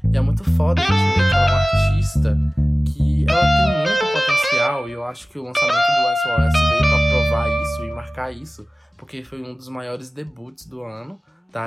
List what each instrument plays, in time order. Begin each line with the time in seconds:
0.04 fingered electric bass A1
0.47 fingered electric bass E2
0.78 overdriven electric guitar G4
0.89 fingered electric bass G2, overdriven electric guitar A4
1.16 fingered electric bass F#2, overdriven electric guitar C5
1.31 fingered electric bass F#1, overdriven electric guitar F5
1.48 overdriven electric guitar E5
1.73 fingered electric bass G1
2.15 fingered electric bass D2
2.57 fingered electric bass D2
3.00 fingered electric bass D2
3.30 overdriven electric guitar F5
3.42 fingered electric bass D2
3.69 overdriven electric guitar D#5
3.86 overdriven electric guitar C5
4.01 overdriven electric guitar A4
4.16 overdriven electric guitar C5
4.29 overdriven electric guitar D5
4.44 overdriven electric guitar D5
5.57 overdriven electric guitar D5
5.70 overdriven electric guitar F5
6.38 fingered electric bass D#2
6.55 overdriven electric guitar D#5
6.80 fingered electric bass D2, overdriven electric guitar D5